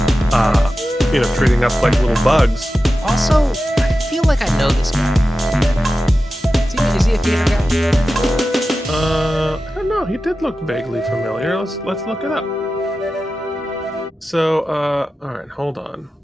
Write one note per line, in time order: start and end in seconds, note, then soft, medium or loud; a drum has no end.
0.00 8.85 E5 loud
0.08 0.30 E1 medium
0.08 kick loud
0.08 snare loud
0.08 closed hi-hat soft
0.08 ride medium
0.08 shaker soft
0.21 kick medium
0.31 0.53 E1 loud
0.31 open hi-hat loud
0.31 shaker loud
0.44 0.51 D5 medium
0.44 closed hi-hat medium
0.44 shaker soft
0.54 0.63 D5 medium
0.54 kick loud
0.54 snare medium
0.54 closed hi-hat medium
0.54 ride medium
0.54 shaker medium
0.66 shaker soft
0.77 1.43 B4 loud
0.77 open hi-hat loud
0.77 shaker medium
0.89 closed hi-hat medium
0.89 shaker soft
1.00 1.34 E1 medium
1.00 kick loud
1.00 snare loud
1.00 open hi-hat medium
1.00 ride medium
1.00 shaker medium
1.13 shaker soft
1.23 open hi-hat loud
1.23 shaker medium
1.37 1.45 E1 medium
1.37 closed hi-hat medium
1.37 shaker soft
1.47 1.81 E1 medium
1.47 kick loud
1.47 closed hi-hat medium
1.47 ride medium
1.47 shaker medium
1.69 1.91 E5 medium
1.69 open hi-hat loud
1.69 shaker medium
1.82 2.04 G1 loud
1.82 closed hi-hat medium
1.82 shaker soft
1.93 2.01 D5 medium
1.93 kick loud
1.93 snare loud
1.93 closed hi-hat medium
1.93 ride medium
1.93 shaker medium
2.06 2.37 E1 loud
2.06 2.12 D5 medium
2.16 open hi-hat loud
2.16 high woodblock medium
2.16 shaker medium
2.29 closed hi-hat medium
2.29 shaker soft
2.39 kick loud
2.39 closed hi-hat medium
2.39 ride medium
2.39 shaker medium
2.62 open hi-hat loud
2.62 shaker loud
2.75 kick medium
2.75 closed hi-hat medium
2.75 shaker soft
2.85 kick loud
2.85 snare loud
2.85 closed hi-hat soft
2.85 ride medium
2.85 shaker medium
2.98 shaker soft
3.08 3.53 E1 loud
3.08 open hi-hat loud
3.08 high woodblock medium
3.08 shaker loud
3.21 closed hi-hat medium
3.21 shaker soft
3.31 3.44 E5 loud
3.31 kick loud
3.31 closed hi-hat medium
3.31 ride medium
3.31 shaker medium
3.44 shaker soft
3.54 4.20 E5 loud
3.54 open hi-hat loud
3.54 shaker medium
3.67 closed hi-hat medium
3.67 shaker soft
3.77 kick loud
3.77 snare loud
3.77 closed hi-hat medium
3.77 ride medium
3.77 shaker medium
3.90 kick medium
4.00 open hi-hat loud
4.00 shaker medium
4.13 closed hi-hat medium
4.13 shaker soft
4.24 kick loud
4.24 closed hi-hat medium
4.24 ride medium
4.24 shaker medium
4.37 shaker soft
4.47 4.91 E1 loud
4.47 open hi-hat loud
4.47 shaker medium
4.59 closed hi-hat medium
4.59 shaker soft
4.69 kick loud
4.69 snare loud
4.69 closed hi-hat medium
4.69 ride medium
4.69 shaker medium
4.83 shaker soft
4.93 5.14 G1 loud
4.93 open hi-hat loud
4.93 shaker loud
5.06 closed hi-hat medium
5.06 shaker soft
5.16 5.50 E1 loud
5.16 kick loud
5.16 closed hi-hat medium
5.16 ride medium
5.16 shaker medium
5.39 5.60 E5 medium
5.39 open hi-hat loud
5.39 shaker medium
5.52 5.73 G1 medium
5.52 closed hi-hat medium
5.52 shaker soft
5.62 5.70 D5 medium
5.62 kick loud
5.62 snare loud
5.62 closed hi-hat medium
5.62 ride medium
5.62 shaker medium
5.75 6.07 E1 loud
5.75 5.81 D5 medium
5.85 open hi-hat loud
5.85 high woodblock medium
5.85 shaker medium
5.98 closed hi-hat medium
5.98 shaker soft
6.08 kick loud
6.08 closed hi-hat medium
6.08 ride medium
6.08 shaker soft
6.31 open hi-hat loud
6.31 shaker medium
6.44 6.51 E5 medium
6.44 kick medium
6.44 closed hi-hat medium
6.44 shaker soft
6.54 6.63 E5 medium
6.54 kick loud
6.54 snare loud
6.54 closed hi-hat medium
6.54 ride medium
6.54 shaker medium
6.67 shaker soft
6.77 7.22 E1 loud
6.77 6.90 D5 medium
6.77 open hi-hat loud
6.77 high woodblock medium
6.77 shaker medium
6.90 closed hi-hat medium
6.90 shaker soft
7.00 kick loud
7.00 closed hi-hat medium
7.00 ride medium
7.00 shaker soft
7.14 shaker soft
7.24 7.68 E2 loud
7.24 open hi-hat loud
7.24 shaker medium
7.36 closed hi-hat medium
7.36 shaker soft
7.46 kick loud
7.46 snare loud
7.46 closed hi-hat medium
7.46 ride medium
7.46 shaker soft
7.59 kick medium
7.59 shaker soft
7.70 7.91 E2 loud
7.70 open hi-hat loud
7.70 shaker loud
7.82 7.89 D5 medium
7.82 closed hi-hat medium
7.82 shaker soft
7.93 8.37 E1 loud
7.93 8.01 D5 medium
7.93 kick loud
7.93 snare medium
7.93 closed hi-hat medium
7.93 ride medium
7.93 shaker medium
8.06 snare medium
8.06 shaker soft
8.16 8.81 B4 loud
8.16 open hi-hat loud
8.16 high woodblock medium
8.16 shaker medium
8.24 snare medium
8.29 closed hi-hat medium
8.29 shaker soft
8.38 snare medium
8.38 open hi-hat medium
8.38 ride medium
8.38 shaker medium
8.52 snare loud
8.52 shaker soft
8.62 open hi-hat loud
8.62 shaker medium
8.70 snare loud
8.75 closed hi-hat medium
8.75 shaker soft
8.85 14.11 G4 medium
8.85 crash medium
8.85 impact medium
9.05 14.11 E5 medium
9.05 9.29 E5 medium
9.24 14.11 B4 medium
9.31 9.40 D5 medium
9.44 9.51 D5 medium
9.98 14.11 B5 medium
10.70 10.82 E5 medium
10.93 11.58 E5 medium
12.77 12.98 E5 medium
13.00 13.09 D5 medium
13.13 13.20 D5 medium
13.83 13.89 E5 medium
13.93 14.01 E5 medium